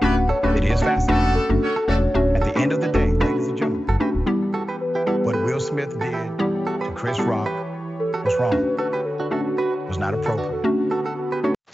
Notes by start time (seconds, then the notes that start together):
Already playing: F#5
0.02 D1 A3 B3 C#4 D4 E4 F#4 G4 B4
0.29 F#4 A4 C#5
0.43 D1 A3 C#4 D4 F#4 G4 A4 B4
0.70 D4 F#4
0.81 F#3 A3 C#4 D4 F#4 A4 F#5
0.96 D1
1.08 E1 A3 C#4 D4 F#4 A4 B4 F#5
1.35 A4
1.49 F#1 A3 C#4 D4 F#4
1.62 C#4 F#4 A4 C#5
1.76 F#4 A4
1.88 E1 A3 C#4 D4 F#4 A4 C#5
2.14 D1 A3 C#4 D4 F#4
2.41 F#4 A4
2.55 A3 C#4 D4 F#4 G4 B4
2.83 D4 F#4
2.94 E1 A3 C#4 D4 F#4 A4
3.21 A3 C#4 D4 F#4 B4
3.62 A3 C#4 D4 F#4
3.88 F#1 F#4 A4
4.00 A3 C#4 D4 F#4 G4 B4
4.15 D1
4.26 E3 G3 B3 E4 G4
4.54 F#4 A4
4.68 G4 B4
4.81 B4
4.95 E4 G4
5.06 G3 B3 E4 F#4 G4 A4
5.33 G4 A4 B4
6.01 F#4 A4
6.13 E4 G4
6.39 G3 B3 E4 G4 C#5
6.67 F#4 A4
6.81 G4 B4
7.07 E4 G4
7.18 G3 B3 E4 F#4 G4 A4
7.46 G4 B4
8.00 A4
8.14 F#4 A4
8.26 G4 B4
8.51 D3 A3 C#4 D4 F#4
8.79 F#4 A4 B4
8.93 G4 B4
9.05 A4
9.20 D4 F#4
9.31 A3 C#4 D4 F#4 A4
9.58 F#4 B4
10.12 A4
10.26 F#4 A4
10.38 D4 F#4 B4
10.53 A4
10.64 A3 B3 C#4 D4 F#4
10.91 F#4 A4
11.06 F#4 A4
11.32 G4 B4
11.43 A3 C#4 D4 F#4 A4 C#5